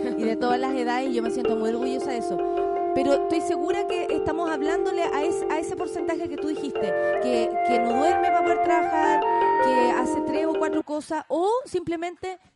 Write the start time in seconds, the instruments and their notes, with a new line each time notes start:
Already playing: upright bass G2, french horn D#4
0.12 kalimba D#4
0.50 kalimba G4
0.69 kalimba D#4
1.06 kalimba F4
1.26 kalimba G4
1.44 upright bass G2, french horn F4, celesta A4, kalimba A4
1.82 kalimba G4
2.01 kalimba F4
2.39 kalimba G4
2.57 kalimba G4
2.76 kalimba F4
3.13 kalimba G4
3.33 kalimba F4
3.70 kalimba G4
3.90 kalimba A4
4.09 upright bass G2, french horn G4, kalimba A4
4.47 kalimba G4
4.66 kalimba F4
5.04 kalimba A4
5.23 kalimba A4
5.42 kalimba F4
5.80 kalimba A4
5.99 kalimba F4
6.38 kalimba G4
6.57 kalimba A4
6.75 upright bass G2, french horn F4, kalimba A4, flute F5
6.81 flute D5
7.13 kalimba G4, flute F5
7.19 flute D#5
7.33 kalimba F4
7.53 flute F5
7.71 kalimba A4, celesta C5
7.90 kalimba A4, flute G5
8.09 kalimba F4
8.29 flute F5
8.47 kalimba A4, celesta A4
8.65 kalimba F4, flute F5
8.85 flute G5
9.03 kalimba G4, flute A5
9.22 kalimba A4, flute A#5
9.41 upright bass G2, french horn D#4, kalimba G4
9.59 celesta C5
9.80 kalimba F4
9.98 kalimba D#4
10.35 kalimba G4
10.55 kalimba G4
10.73 kalimba D#4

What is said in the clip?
y de todas las edades y yo me siento muy orgullosa de eso. Pero estoy segura que estamos hablándole a, es- a ese porcentaje que tú dijiste, que, que no duerme para poder trabajar, que hace tres o cuatro cosas, o simplemente